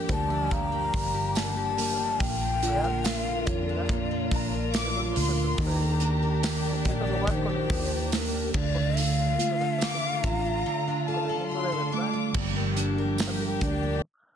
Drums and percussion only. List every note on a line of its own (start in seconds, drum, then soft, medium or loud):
0.09 kick medium
0.09 hi-hat pedal medium
0.09 open hi-hat medium
0.51 kick medium
0.51 hi-hat pedal medium
0.51 open hi-hat medium
0.94 kick loud
0.94 hi-hat pedal medium
0.94 open hi-hat medium
1.35 snare loud
1.35 hi-hat pedal medium
1.35 open hi-hat medium
1.35 tambourine medium
1.78 hi-hat pedal medium
1.78 open hi-hat medium
2.20 kick loud
2.20 hi-hat pedal medium
2.20 open hi-hat medium
2.62 hi-hat pedal medium
2.62 open hi-hat medium
3.04 snare loud
3.04 hi-hat pedal medium
3.04 open hi-hat loud
3.04 tambourine medium
3.47 kick medium
3.47 hi-hat pedal medium
3.47 open hi-hat medium
3.89 kick medium
3.89 hi-hat pedal medium
3.89 open hi-hat medium
4.31 kick loud
4.31 hi-hat pedal medium
4.31 open hi-hat medium
4.74 snare loud
4.74 hi-hat pedal medium
4.74 open hi-hat medium
4.74 tambourine medium
5.16 hi-hat pedal medium
5.16 open hi-hat medium
5.58 kick loud
5.58 hi-hat pedal medium
5.58 open hi-hat medium
6.00 hi-hat pedal medium
6.00 open hi-hat medium
6.43 snare loud
6.43 hi-hat pedal medium
6.43 open hi-hat medium
6.43 tambourine medium
6.85 kick medium
6.85 hi-hat pedal medium
6.85 open hi-hat medium
7.27 kick medium
7.27 hi-hat pedal medium
7.27 open hi-hat medium
7.70 kick loud
7.70 hi-hat pedal medium
7.70 open hi-hat medium
8.12 snare loud
8.12 hi-hat pedal medium
8.12 open hi-hat medium
8.12 tambourine medium
8.54 kick loud
8.54 crash medium
8.97 hi-hat pedal medium
8.97 open hi-hat medium
9.39 hi-hat pedal medium
9.39 open hi-hat medium
9.81 snare loud
9.81 hi-hat pedal medium
9.81 open hi-hat medium
9.81 tambourine medium
10.24 kick medium
10.24 hi-hat pedal medium
10.24 open hi-hat medium
12.34 kick loud
12.34 crash loud
12.76 hi-hat pedal medium
12.76 open hi-hat medium
13.18 snare loud
13.18 hi-hat pedal medium
13.18 open hi-hat medium
13.18 tambourine medium
13.61 kick medium
13.61 hi-hat pedal medium
13.61 open hi-hat medium